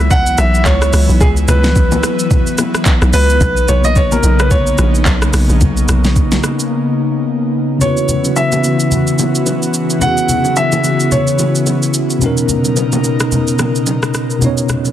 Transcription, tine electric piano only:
7.78 C#3 B3 C#4
7.83 E4 F#4 B4
9.99 C#3 B3 C#4
10.03 E4 F#4 G#4
12.19 B2 B3 C#4
12.24 D#4 A#4
14.39 B2 B3 C#4
14.44 D#4 C#5

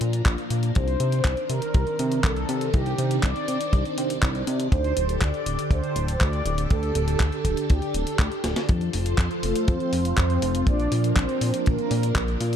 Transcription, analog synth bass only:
0.01 A#2
0.26 A#1
0.51 A#2
0.76 C2
1.00 C3
1.25 C2
1.50 C3
1.75 C2
1.99 C3
2.24 C2
2.49 C3
2.74 C2
2.98 C3
3.23 C2
3.48 C3
3.73 C2
3.98 C3
4.23 C2
4.47 C3
4.72 D2
4.97 D1
5.22 D2
5.46 D1
5.71 D2
5.96 D1
6.21 D2
6.46 D1
6.71 D2
6.95 D1
7.20 D2
7.45 D1
7.70 D2
7.94 D1
8.19 D2
8.44 D1
8.69 F2
8.94 F1
9.18 F2
9.43 F1
9.68 F2
9.93 F1
10.18 F2
10.42 F1
10.67 A#1
10.92 A#2
11.16 A#1
11.41 A#2
11.67 A#1
11.91 A#2
12.15 A#1
12.41 A#2

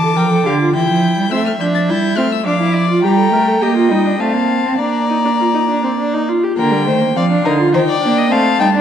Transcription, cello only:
Already playing: E3
0.17 F3
0.46 D3
0.74 E3
0.89 F3
1.17 G3
1.32 A3
1.60 F3
1.89 G3
2.18 A3
2.46 F3
3.04 G3
3.33 A3
3.62 A#3
3.91 G3
4.20 A3
4.35 A#3
4.65 C4
4.79 A#3
6.57 D3
6.87 D#3
7.16 F3
7.45 D3
7.74 D#3
8.03 A#3
8.32 A3
8.61 G3

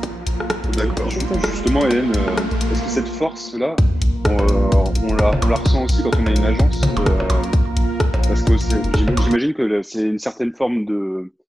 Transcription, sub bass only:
0.27 A#1
0.64 A#1
0.97 A#1
1.34 F1
1.67 A#1
2.14 A#1
2.51 A#1
4.02 A#1
4.39 A#1
4.72 A#1
5.09 F1
5.42 A#1
5.89 A#1
6.26 A#1
6.59 A#1
6.97 F1
7.30 A#1
7.77 A#1
8.14 A#1
8.47 A#1
8.84 F1
9.17 A#1

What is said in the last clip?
D'accord. Justement, Hélène, est-ce que cette force-là, on, la, on, la, ressent aussi quand on a une agence Parce que j'imagine que c'est une certaine forme de.